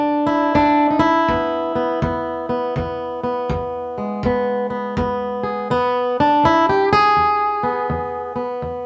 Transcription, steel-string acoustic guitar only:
0.00 0.49 E2 medium
0.00 0.54 D4 medium
0.27 0.98 E4 medium
0.55 1.23 E2 medium
0.55 0.90 D4 medium
0.91 1.00 D#4 medium
0.99 5.43 E4 medium
1.29 1.97 E2 medium
1.29 1.75 B3 soft
1.75 2.02 B3 soft
2.02 2.70 E2 medium
2.02 2.49 B3 soft
2.49 2.77 B3 soft
2.77 3.44 E2 medium
2.77 3.22 B3 soft
3.24 4.24 B3 soft
3.50 4.18 E2 medium
3.98 5.68 G#3 soft
4.25 4.92 E2 medium
4.25 4.69 B3 soft
4.70 4.97 B3 soft
4.97 5.65 E2 medium
4.97 5.70 B3 soft
5.43 5.68 G#4 soft
5.70 6.38 E2 medium
5.70 6.20 B3 loud
6.20 6.44 D4 medium
6.44 7.11 E2 medium
6.44 6.69 E4 loud
6.69 6.92 G4 medium
6.93 8.39 G#4 loud
7.17 7.85 E2 medium
7.63 8.35 B3 soft
7.90 8.58 E2 medium
8.36 8.86 B3 soft
8.62 8.86 E2 medium

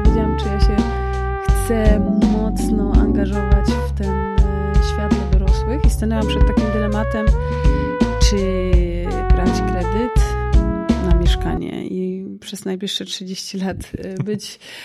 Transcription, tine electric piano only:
0.04 0.32 E3 medium
0.04 0.32 B3 medium
0.04 0.32 C#4 medium
0.04 0.33 D#4 medium
0.04 0.33 G4 medium
1.85 2.89 F#3 medium
1.85 2.88 G3 medium
1.85 2.88 A#3 medium
1.85 2.57 C#4 medium
1.85 2.89 E4 medium
1.85 2.06 C#5 medium
2.07 2.21 E5 medium
2.22 2.56 F#5 medium
2.57 2.93 A3 medium
2.57 2.93 B3 medium
2.57 2.94 C#4 medium
2.57 2.95 D4 medium
2.57 2.96 F#4 medium
2.57 2.92 G5 medium
2.94 3.21 A3 medium
2.94 3.22 B3 medium
2.94 3.22 C#4 medium
2.94 3.22 D4 medium
2.94 3.23 F#4 medium
6.19 6.46 F3 medium
6.19 6.47 B3 medium
6.19 6.47 C#4 soft
6.19 6.47 D4 medium
6.19 6.48 G#4 medium
7.64 7.91 F3 medium
7.64 7.91 B3 medium
7.64 7.92 C#4 medium
7.64 7.92 D4 medium
7.64 7.92 G#4 medium
9.44 9.71 F#3 medium
9.44 9.72 A3 medium
9.44 9.72 C#4 medium
9.44 9.72 E4 medium
9.44 9.73 G#4 medium
10.53 10.80 F#3 medium
10.53 10.80 A3 medium
10.53 10.81 C#4 medium
10.53 10.81 E4 medium
10.53 10.81 G#4 medium

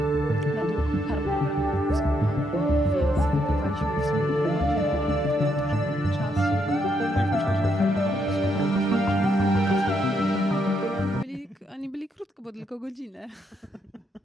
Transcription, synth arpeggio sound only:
0.14 0.20 D2 medium
0.30 0.40 A2 loud
0.46 0.52 D3 medium
0.62 0.68 F3 loud
0.78 0.88 D2 loud
0.93 1.00 G2 medium
1.09 1.24 D2 medium
1.25 1.36 D2 loud
1.41 1.51 D3 loud
1.57 1.67 D2 medium
1.73 1.83 G2 medium
1.90 1.96 D2 medium
2.05 2.11 D2 medium
2.21 2.31 A2 loud
2.37 2.43 D3 medium
2.53 2.59 F3 loud
2.69 2.79 D2 loud
2.85 2.91 G2 medium
3.01 3.16 D2 medium
3.17 3.27 D2 loud
3.33 3.43 D3 loud
3.49 3.59 D2 medium
3.65 3.75 G2 medium
3.81 3.87 D2 medium
3.97 4.03 D2 medium
4.13 4.23 A2 loud
4.29 4.35 D3 medium
4.45 4.51 F3 loud
4.61 4.71 D2 loud
4.76 4.83 G2 medium
4.93 5.07 D2 medium
5.08 5.19 D2 loud
5.24 5.31 D3 medium
5.40 5.56 D3 loud
5.56 5.72 D2 medium
5.72 5.83 A2 loud
5.88 6.04 D3 medium
6.04 6.14 G2 medium
6.20 6.30 C3 medium
6.36 6.42 G2 medium
6.52 6.58 G2 medium
6.68 6.78 D3 loud
6.84 6.90 G3 medium
7.00 7.06 A#3 loud
7.16 7.26 G2 loud
7.32 7.38 C3 medium
7.48 7.63 G2 medium
7.64 7.74 G2 loud
7.80 7.90 G3 loud
7.96 8.06 G2 medium
8.12 8.22 C3 medium
8.28 8.34 G2 medium
8.44 8.50 G2 medium
8.60 8.70 D3 loud
8.76 8.82 G3 medium
8.91 8.98 A#3 loud
9.07 9.18 G2 loud
9.23 9.30 C3 medium
9.40 9.54 G2 medium
9.55 9.65 G2 loud
9.71 9.81 G3 loud
9.87 9.97 G2 medium
10.03 10.13 C3 medium
10.19 10.25 G2 medium
10.35 10.41 G2 medium
10.51 10.61 D3 loud
10.67 10.73 G3 medium
10.83 10.89 A#3 loud
10.99 11.09 G2 loud
11.15 11.21 C3 medium

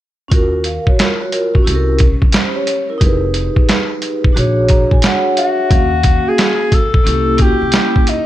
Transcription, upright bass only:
0.32 0.77 D#2 medium
1.67 2.12 C2 medium
2.22 2.32 C2 medium
3.01 3.47 F1 loud
4.36 4.81 A#1 medium
4.92 5.01 A#1 medium
5.71 6.16 D#2 medium
7.06 7.51 C2 medium
7.62 7.71 C2 medium

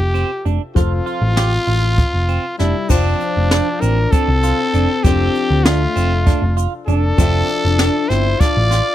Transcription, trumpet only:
0.00 0.45 G4 medium
0.76 2.55 F4 loud
2.59 2.91 E4 medium
2.90 3.83 D4 medium
3.81 4.13 A#4 medium
4.11 5.05 A4 medium
5.03 5.66 G4 loud
5.64 6.60 F4 medium
6.87 8.10 A4 loud
8.09 8.42 C5 medium
8.40 8.95 D5 loud

